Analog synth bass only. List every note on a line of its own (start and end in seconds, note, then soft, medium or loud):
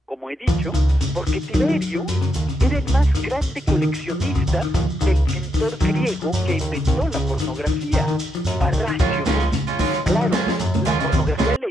0.48 0.60 D#2 medium
0.74 0.97 C#2 medium
1.54 1.77 D#3 medium
2.08 2.31 F#2 medium
2.36 2.47 D#2 medium
2.50 2.56 D#2 soft
2.61 2.73 D#2 medium
2.89 3.11 C#2 medium
3.67 3.90 D#3 medium
4.21 4.44 F#2 medium
4.48 4.60 D#2 medium
4.63 4.69 D#2 soft
4.74 4.87 D#2 medium
5.01 5.24 C#2 loud
5.81 6.03 D#3 medium
6.34 6.56 F#2 medium
6.60 6.73 D#2 medium
6.75 6.81 D#2 soft
6.87 7.00 D#2 medium
7.14 7.37 C#2 medium
7.94 8.16 D#3 loud
8.47 8.69 F#2 medium
8.73 8.85 D#2 medium
8.89 8.94 D#2 soft
9.00 9.12 D#2 loud
9.27 9.49 C#2 medium
10.06 10.29 D#3 medium
10.60 10.82 F#2 medium
10.86 10.98 D#2 medium
11.01 11.07 D#2 soft
11.13 11.25 D#2 medium
11.39 11.56 C#2 medium